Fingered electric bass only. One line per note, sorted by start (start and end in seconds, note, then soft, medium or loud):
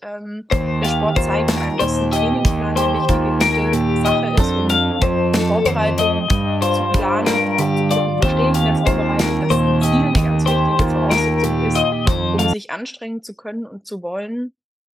0.52 1.03 D#2 loud
1.16 1.67 D#2 medium
1.81 2.32 D#2 medium
2.45 2.96 D#2 medium
3.09 4.11 D#2 medium
4.37 4.88 F2 loud
5.02 5.53 F2 medium
5.65 6.16 F2 medium
6.30 6.81 G2 medium
6.94 7.96 G2 medium
8.22 8.73 D#2 loud
8.87 9.38 D#2 medium
9.49 10.01 D#2 medium
10.15 10.66 D#2 medium
10.79 11.81 D#2 medium
12.07 12.54 F2 loud